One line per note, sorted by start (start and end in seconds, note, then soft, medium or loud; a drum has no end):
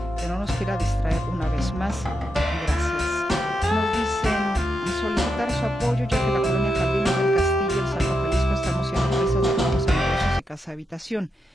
0.00 0.40 A1 medium
0.00 0.17 F2 medium
0.00 0.17 C3 medium
0.00 0.18 F3 medium
0.00 0.17 A3 medium
0.00 0.17 C4 medium
0.00 0.16 F4 medium
0.16 0.47 F3 soft
0.16 0.48 A3 medium
0.16 0.47 C4 medium
0.16 0.48 F4 medium
0.16 closed hi-hat medium
0.48 0.76 A#1 medium
0.48 1.11 A#2 medium
0.48 1.09 F3 medium
0.48 1.10 C4 medium
0.48 1.10 D4 loud
0.48 1.12 F4 loud
0.48 kick medium
0.48 closed hi-hat medium
0.79 1.07 G1 medium
0.79 closed hi-hat medium
1.10 1.38 A#1 medium
1.10 1.41 F3 medium
1.10 1.41 C4 medium
1.10 1.40 D4 medium
1.10 1.40 F4 medium
1.10 kick medium
1.10 closed hi-hat medium
1.41 1.69 A#1 medium
1.41 2.05 A#2 medium
1.41 2.05 F3 medium
1.41 2.05 C4 medium
1.41 2.04 D4 medium
1.41 2.03 F4 medium
1.41 kick soft
1.58 high tom medium
1.76 2.29 C#2 medium
1.89 mid tom medium
2.04 2.34 C4 soft
2.04 2.35 D4 medium
2.04 2.35 F4 medium
2.04 floor tom medium
2.21 floor tom medium
2.34 2.55 D2 medium
2.34 2.67 D3 medium
2.34 2.67 F3 medium
2.34 2.67 A3 medium
2.34 2.66 C4 medium
2.34 2.50 D4 medium
2.34 2.64 F4 medium
2.34 kick loud
2.34 crash loud
2.66 2.86 D2 loud
2.66 2.97 A3 soft
2.66 2.98 C4 soft
2.66 2.98 F4 soft
2.66 3.31 F4 medium
2.66 closed hi-hat medium
2.98 3.18 D2 medium
2.98 3.30 F3 medium
2.98 3.29 A3 medium
2.98 3.29 C4 medium
2.98 3.28 F4 medium
2.98 closed hi-hat medium
3.29 3.49 D3 medium
3.29 3.62 D3 medium
3.29 3.59 F3 medium
3.29 3.60 A3 medium
3.29 3.61 C4 medium
3.29 3.61 F4 medium
3.29 3.61 G4 loud
3.29 snare loud
3.29 closed hi-hat medium
3.60 3.81 F2 medium
3.60 3.92 F3 medium
3.60 3.93 A3 medium
3.60 3.92 C4 medium
3.60 3.90 F4 medium
3.60 4.21 A4 loud
3.60 closed hi-hat medium
3.92 4.12 D2 medium
3.92 4.23 A3 soft
3.92 4.23 C4 medium
3.92 4.24 F4 soft
3.92 closed hi-hat medium
4.22 4.43 D2 medium
4.22 4.55 D3 medium
4.22 4.55 F3 medium
4.22 4.55 A3 medium
4.22 4.54 C4 medium
4.22 4.53 F4 loud
4.22 4.59 G4 loud
4.22 kick loud
4.22 closed hi-hat medium
4.54 4.74 D2 loud
4.54 4.86 A3 soft
4.54 4.86 C4 soft
4.54 4.86 F4 medium
4.54 5.20 F4 medium
4.54 closed hi-hat medium
4.86 5.05 D2 medium
4.86 5.17 F3 medium
4.86 5.17 A3 medium
4.86 5.16 C4 medium
4.86 5.16 F4 medium
4.86 closed hi-hat medium
5.17 5.36 D2 medium
5.17 5.50 D3 medium
5.17 5.47 F3 medium
5.17 5.48 A3 medium
5.17 5.49 C4 medium
5.17 5.89 D4 medium
5.17 5.49 F4 medium
5.17 snare loud
5.17 closed hi-hat medium
5.48 5.68 C2 medium
5.48 5.80 F3 medium
5.48 5.81 A3 medium
5.48 5.80 C4 medium
5.48 5.78 F4 medium
5.48 closed hi-hat medium
5.79 5.99 B1 medium
5.79 6.12 A3 soft
5.79 6.11 C4 soft
5.79 6.11 F4 medium
5.79 closed hi-hat medium
6.11 6.31 C2 medium
6.11 6.43 C3 medium
6.11 6.43 G3 medium
6.11 6.44 C4 medium
6.11 6.45 C4 medium
6.11 6.43 E4 medium
6.11 6.42 G4 loud
6.11 kick loud
6.11 closed hi-hat loud
6.43 6.63 C2 loud
6.43 6.73 C4 soft
6.43 7.07 E4 loud
6.43 6.74 E4 soft
6.43 6.75 G4 soft
6.43 closed hi-hat medium
6.74 6.94 C2 medium
6.74 7.06 G3 medium
6.74 7.05 C4 medium
6.74 7.05 E4 medium
6.74 7.04 G4 medium
6.74 closed hi-hat medium
7.05 7.25 C3 medium
7.05 7.38 C3 medium
7.05 7.35 G3 medium
7.05 7.35 C4 medium
7.05 7.37 E4 medium
7.05 7.37 G4 medium
7.05 snare loud
7.05 closed hi-hat loud
7.36 7.57 E2 medium
7.36 7.68 G3 medium
7.36 7.68 C4 medium
7.36 7.68 E4 medium
7.36 7.70 G4 loud
7.36 7.67 G4 medium
7.36 closed hi-hat medium
7.68 7.89 C2 medium
7.68 8.00 C4 soft
7.68 8.00 E4 medium
7.68 7.94 F4 medium
7.68 8.00 G4 medium
7.68 closed hi-hat medium
7.92 8.00 D4 medium
7.99 8.19 C2 medium
7.99 8.31 C3 medium
7.99 8.32 G3 medium
7.99 8.32 C4 medium
7.99 9.25 E4 medium
7.99 8.31 E4 medium
7.99 8.29 G4 medium
7.99 kick loud
7.99 closed hi-hat loud
8.31 8.51 C2 medium
8.31 8.61 C4 soft
8.31 8.62 E4 soft
8.31 8.62 G4 medium
8.31 closed hi-hat medium
8.62 8.83 C2 medium
8.62 8.94 G3 medium
8.62 8.94 C4 medium
8.62 8.93 E4 medium
8.62 8.93 G4 medium
8.62 closed hi-hat medium
8.94 9.14 C2 medium
8.94 9.26 C3 medium
8.94 9.24 G3 medium
8.94 9.25 C4 medium
8.94 9.26 E4 medium
8.94 9.25 G4 medium
8.94 snare medium
9.10 snare medium
9.26 9.45 A#1 medium
9.26 9.57 G3 medium
9.26 9.57 C4 medium
9.26 9.56 E4 medium
9.26 9.54 G4 medium
9.42 snare medium
9.56 9.77 C2 medium
9.56 9.87 C4 medium
9.56 9.88 E4 medium
9.56 9.87 G4 medium
9.56 snare loud
9.72 kick medium
9.87 10.13 F1 medium
9.87 10.19 F2 medium
9.87 10.19 C3 medium
9.87 10.19 F3 medium
9.87 10.19 A3 loud
9.87 10.18 C4 medium
9.87 10.18 F4 loud
9.87 10.39 G4 loud
9.87 kick loud
9.87 crash loud
10.19 10.39 F1 loud
10.19 10.39 F3 soft
10.19 10.39 A3 soft
10.19 10.39 C4 medium
10.19 10.39 F4 soft
10.19 ride medium